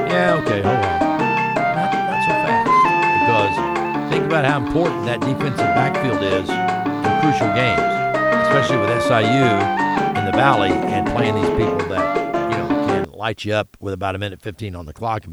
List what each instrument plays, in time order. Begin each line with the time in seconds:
Already playing: upright bass C2, grand piano G3 G4, flute F5
0.10 flute D#5, high bongo, high conga, high timbale, long guiro, claves, maracas
0.28 grand piano D#4 D#5, high conga, maracas
0.46 flute D#5, high bongo, high conga, high timbale, short guiro, maracas
0.64 upright bass G2, grand piano G3 G4, flute G5, high conga, short guiro, maracas
0.82 high bongo, high conga, high timbale, long guiro, claves, maracas
1.01 grand piano D#3 D#4, high conga, high timbale, maracas
1.19 upright bass C2, grand piano A#3 A#4, flute A5, high bongo, low bongo, high conga, high timbale, short guiro, maracas
1.37 high conga, high timbale, short guiro, claves, maracas
1.56 grand piano D#3 D#4, flute F5, high bongo, high conga, long guiro, maracas
1.74 flute G5, high conga, high timbale
1.92 grand piano G3 G4, high bongo, high conga, high timbale, short guiro, claves, maracas
2.11 upright bass C2, flute A5, high bongo, high conga, short guiro, maracas
2.29 grand piano D#4 D#5, high bongo, high conga, high timbale, long guiro, maracas
2.47 grand piano A#3 A#4, flute A#5, high bongo, high conga, high timbale, claves
2.65 upright bass G1, flute C6, high bongo, low bongo, high conga, low timbale, short guiro, maracas
2.84 grand piano F3 F4, flute A5, high bongo, high conga, high timbale, short guiro, maracas
3.02 high bongo, high conga, high timbale, long guiro, claves, maracas
3.21 grand piano D4 D5, high conga
3.39 high bongo, high conga, high timbale, short guiro, maracas
3.56 upright bass D2, grand piano F3 F4, flute A#5, high conga, short guiro, maracas
3.66 flute A5
3.75 flute G5, high bongo, high conga, high timbale, long guiro, claves, maracas
3.85 flute A5
3.94 grand piano D3 D4, high conga, high timbale
4.11 upright bass G1, grand piano G3 G4, high bongo, low bongo, high conga, high timbale, low timbale, short guiro, maracas
4.30 high timbale, short guiro, claves, maracas
4.48 grand piano D3 D4, high bongo, high conga, long guiro, maracas
4.67 high conga, high timbale
4.85 grand piano F3 F4, high bongo, high conga, high timbale, short guiro, claves, maracas
5.03 upright bass D2, high bongo, high conga, short guiro, maracas
5.21 grand piano D4 D5, high bongo, high conga, high timbale, long guiro, maracas
5.40 grand piano G3 G4, high bongo, high conga, high timbale, claves
5.58 upright bass D2, flute F5, high bongo, low bongo, low conga, low timbale, short guiro, maracas
5.75 grand piano F#3 F#4, high bongo, low conga, high timbale, short guiro, maracas
5.94 flute D5, high bongo, high conga, high timbale, long guiro, claves, maracas
6.12 grand piano D4 D5, high conga, maracas
6.30 flute D5, high bongo, high conga, high timbale, short guiro, maracas
6.49 upright bass A1, grand piano F#3 F#4, flute F#5, high conga, short guiro, maracas
6.67 high bongo, high conga, high timbale, long guiro, claves, maracas
6.85 grand piano D3 D4, high conga, high timbale
7.04 upright bass C2, grand piano A3 A4, flute G5, high bongo, low bongo, high conga, high timbale, low timbale, short guiro, maracas
7.22 high timbale, short guiro, claves, maracas
7.40 grand piano D#3 D#4, flute F5, high bongo, high conga, long guiro, maracas
7.59 high conga, high timbale, maracas
7.77 grand piano G3 G4, high bongo, high conga, high timbale, short guiro, claves, maracas
7.95 upright bass C2, high bongo, high conga, short guiro, maracas
8.14 grand piano D#4 D#5, flute D#5, high bongo, high conga, high timbale, long guiro, maracas
8.32 grand piano A#3 A#4, high bongo, high conga, high timbale, claves, maracas
8.50 upright bass G1, high bongo, low bongo, high conga, low timbale, short guiro, maracas
8.69 grand piano F3 F4, flute D5, high bongo, high conga, high timbale, short guiro, maracas
8.87 high bongo, high conga, high timbale, long guiro, claves, maracas
9.05 grand piano D4 D5, high conga
9.22 flute F5, high bongo, high conga, high timbale, short guiro, maracas
9.41 upright bass G2, grand piano F3 F4, high conga, short guiro, maracas
9.59 flute G5, high bongo, high conga, high timbale, long guiro, claves, maracas
9.77 grand piano D3 D4, flute A#5, high conga, high timbale, maracas
9.96 upright bass D2, grand piano G3 G4, flute G5, high bongo, low bongo, high conga, high timbale, low timbale, short guiro, maracas
10.14 flute F#5, high timbale, short guiro, claves, maracas
10.33 grand piano D3 D4, high bongo, high conga, high timbale, long guiro, maracas
10.46 high timbale
10.51 high conga, maracas
10.57 high timbale
10.69 grand piano F#3 F#4, high bongo, high conga, high timbale, short guiro, claves, maracas
10.82 low timbale
10.87 upright bass D2, high bongo, high conga, short guiro, maracas
10.94 high timbale
11.05 grand piano D4 D5, high bongo, high conga, long guiro, maracas
11.19 low timbale
11.24 grand piano A3 A4, high bongo, high conga, claves, maracas
11.42 upright bass G1, high bongo, low bongo, high conga, low timbale, short guiro, maracas
11.55 low timbale
11.61 grand piano F3 F4, high bongo, high conga, short guiro, maracas
11.67 low timbale
11.79 high bongo, high conga, high timbale, long guiro, claves, maracas
11.97 grand piano D4 D5 D6, flute F5, high conga, maracas
12.15 high bongo, high conga, high timbale, short guiro, maracas
12.33 upright bass D2, grand piano F3 F4 F5, flute D5, high conga, short guiro, maracas
12.52 high bongo, high conga, low conga, high timbale, long guiro, claves, maracas
12.70 grand piano D3 D4 D5, high conga, high timbale
12.88 upright bass C2, grand piano G3 G4 G5, high bongo, low bongo, high conga, high timbale, low timbale, short guiro, maracas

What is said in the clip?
Yeah, okay, ho hum. Not not so fast because think about how important that defensive backfield is in crucial games, especially with SIU in the Valley and playing these people that you know can light you up with about a minute fifteen on the clock and